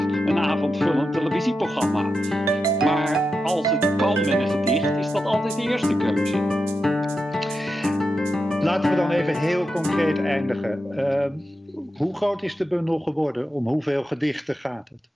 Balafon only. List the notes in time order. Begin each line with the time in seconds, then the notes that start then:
2.47 D5
2.65 E5
2.81 F#5
3.15 F#5
3.65 E5
3.83 D5
3.99 C5
4.16 B4
4.31 D5
4.67 E5
4.84 D5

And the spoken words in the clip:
een avondvullend televisieprogramma. Maar als het kan met een gedicht, is dat altijd de eerste keuze. Laten we dan even heel concreet eindigen. Uh, hoe groot is de bundel geworden? Om hoeveel gedichten gaat het?